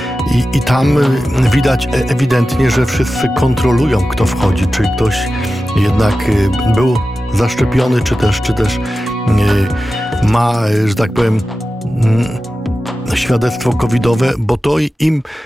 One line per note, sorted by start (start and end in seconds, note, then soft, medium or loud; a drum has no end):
0.00 0.19 B2 loud
0.00 0.21 F#3 medium
0.00 0.16 B3 medium
0.00 0.18 B3 medium
0.00 0.19 B3 loud
0.00 0.19 C#4 medium
0.00 0.21 F#4 medium
0.00 6.91 F#4 medium
0.00 3.53 C#5 medium
0.00 0.19 F#5 loud
0.00 0.15 B5 medium
0.19 0.60 B1 loud
0.19 0.61 B2 loud
0.19 10.29 B3 medium
0.19 0.61 B3 medium
0.19 1.84 B5 loud
0.19 kick loud
0.19 closed hi-hat loud
0.40 1.46 F#3 medium
0.40 closed hi-hat medium
0.61 1.03 B2 medium
0.61 1.87 B3 medium
0.61 closed hi-hat medium
0.83 1.23 B2 loud
0.83 1.13 B2 loud
0.83 1.13 C#3 medium
0.83 1.13 F#3 loud
0.83 1.88 B3 medium
0.83 kick loud
1.04 1.45 B2 medium
1.04 clap loud
1.04 closed hi-hat medium
1.14 cross-stick medium
1.25 1.45 B1 loud
1.25 2.30 C#4 medium
1.25 kick loud
1.25 closed hi-hat medium
1.35 clap medium
1.46 2.07 B1 loud
1.46 1.87 B2 loud
1.46 3.14 F#5 loud
1.46 kick medium
1.46 closed hi-hat medium
1.67 2.73 F#4 medium
1.67 closed hi-hat medium
1.88 2.29 B2 medium
1.88 2.29 B3 medium
2.09 3.15 F#3 medium
2.30 2.72 B2 medium
2.30 3.56 B3 medium
2.30 2.70 C#6 medium
2.52 2.85 B1 loud
2.52 3.57 B3 loud
2.52 kick loud
2.73 3.14 B2 medium
2.73 3.13 F#6 medium
2.73 clap loud
2.83 2.93 F#2 loud
2.93 3.14 B1 loud
2.93 3.57 C#4 medium
2.93 kick loud
3.15 3.56 B2 medium
3.15 3.57 F#5 loud
3.36 3.56 B1 loud
3.36 3.57 F#4 medium
3.36 kick loud
3.36 cross-stick loud
3.57 4.18 B1 loud
3.57 3.99 B2 medium
3.57 3.99 B3 medium
3.57 10.29 C#5 medium
3.57 5.22 B5 medium
3.57 kick loud
3.57 closed hi-hat loud
3.78 4.84 F#3 medium
3.78 closed hi-hat medium
3.99 4.40 B2 medium
3.99 5.25 B3 medium
3.99 closed hi-hat medium
4.21 4.54 B1 loud
4.21 4.51 B2 loud
4.21 4.51 C#3 loud
4.21 4.51 F#3 loud
4.21 5.27 B3 loud
4.21 kick loud
4.41 4.83 B2 medium
4.41 clap loud
4.41 closed hi-hat medium
4.52 4.62 C#2 loud
4.52 cross-stick medium
4.63 4.83 B1 loud
4.63 5.69 C#4 medium
4.63 kick loud
4.63 closed hi-hat medium
4.73 clap medium
4.84 5.38 B1 loud
4.84 5.25 B2 medium
4.84 6.52 F#5 loud
4.84 kick medium
4.84 closed hi-hat medium
5.05 6.11 F#4 medium
5.05 closed hi-hat medium
5.26 5.67 B2 loud
5.26 5.67 B3 medium
5.26 closed hi-hat loud
5.37 5.87 F#2 loud
5.47 6.53 F#3 medium
5.47 closed hi-hat medium
5.68 6.09 B2 medium
5.68 6.94 B3 medium
5.68 6.08 C#6 medium
5.68 closed hi-hat medium
5.90 6.30 B1 loud
5.90 6.95 B3 loud
5.90 kick loud
6.11 6.51 B2 medium
6.11 6.91 B5 medium
6.11 clap loud
6.11 closed hi-hat medium
6.21 cross-stick medium
6.32 6.65 B1 loud
6.32 6.95 C#4 medium
6.32 kick loud
6.32 closed hi-hat medium
6.53 6.94 B2 medium
6.53 6.95 F#5 loud
6.53 closed hi-hat medium
6.64 6.74 D2 loud
6.74 6.95 F#4 medium
6.74 closed hi-hat medium
6.95 7.36 B1 loud
6.95 7.37 B2 loud
6.95 7.36 B3 medium
6.95 10.30 F#4 medium
6.95 8.60 B5 loud
6.95 kick loud
6.95 closed hi-hat loud
7.16 8.22 F#3 medium
7.16 closed hi-hat medium
7.37 7.79 B2 medium
7.37 8.63 B3 medium
7.37 closed hi-hat medium
7.59 7.99 B2 loud
7.59 7.89 B2 loud
7.59 7.89 C#3 loud
7.59 7.89 F#3 loud
7.59 8.64 B3 medium
7.59 kick loud
7.80 8.21 B2 medium
7.80 clap loud
7.80 closed hi-hat medium
7.90 cross-stick medium
8.01 8.21 B1 loud
8.01 9.06 C#4 medium
8.01 kick loud
8.01 closed hi-hat medium
8.12 clap medium
8.22 8.83 B1 loud
8.22 8.63 B2 loud
8.22 9.90 F#5 loud
8.22 kick medium
8.22 closed hi-hat medium
8.43 9.49 F#4 medium
8.43 closed hi-hat medium
8.64 9.05 B2 medium
8.64 9.05 B3 medium
8.64 closed hi-hat loud
8.85 9.91 F#3 medium
8.85 closed hi-hat soft
8.96 closed hi-hat medium
9.06 9.48 B2 medium
9.06 10.32 B3 medium
9.06 9.46 C#6 medium
9.06 closed hi-hat medium
9.28 9.61 B1 loud
9.28 10.33 B3 loud
9.28 kick loud
9.28 open hi-hat medium
9.49 9.89 B2 medium
9.49 9.89 F#6 medium
9.49 clap loud
9.49 closed hi-hat medium
9.59 9.69 F#2 loud
9.69 9.90 B1 loud
9.69 10.33 C#4 medium
9.69 kick loud
9.69 closed hi-hat medium
9.91 10.32 B2 medium
9.91 10.33 F#5 loud
9.91 closed hi-hat medium
10.12 10.32 B1 loud
10.12 10.33 F#4 medium
10.12 kick medium
10.12 cross-stick loud
10.12 closed hi-hat soft
10.12 open hi-hat medium
10.18 closed hi-hat medium
10.23 closed hi-hat medium
10.28 closed hi-hat medium
10.33 10.75 B2 medium
10.33 14.31 B2 medium
10.33 14.31 F#3 medium
10.33 10.75 B3 medium
10.33 13.68 C#4 medium
10.33 closed hi-hat medium
10.54 11.60 F#3 medium
10.54 closed hi-hat medium
10.75 11.16 B2 medium
10.75 12.01 B3 medium
10.75 closed hi-hat medium
10.97 12.03 B3 medium
11.17 11.59 B2 medium
11.17 clap loud
11.17 closed hi-hat medium
11.39 12.45 C#4 medium
11.39 closed hi-hat medium
11.50 clap medium
11.60 12.01 B2 medium
11.60 13.28 F#5 medium
11.60 closed hi-hat medium
11.81 12.87 F#4 medium
11.81 closed hi-hat medium
12.02 12.43 B2 medium
12.02 12.43 B3 medium
12.02 closed hi-hat loud
12.23 13.29 F#3 medium
12.23 closed hi-hat medium
12.44 12.86 B2 medium
12.44 13.70 B3 medium
12.44 closed hi-hat medium
12.66 13.71 B3 loud
12.66 kick loud
12.87 13.28 B2 medium
12.87 clap loud
12.87 closed hi-hat medium
13.08 13.71 C#4 medium
13.08 kick loud
13.08 closed hi-hat medium
13.29 13.71 B2 medium
13.29 13.71 F#5 medium
13.29 closed hi-hat medium
13.50 13.71 F#4 medium
13.50 closed hi-hat medium
13.71 14.13 B2 medium
13.71 14.13 B3 medium
13.71 14.31 C#4 medium
13.71 kick loud
13.71 closed hi-hat loud
13.92 14.31 F#3 medium
13.92 closed hi-hat medium
14.13 14.31 B2 medium
14.13 14.31 B3 medium
14.13 closed hi-hat medium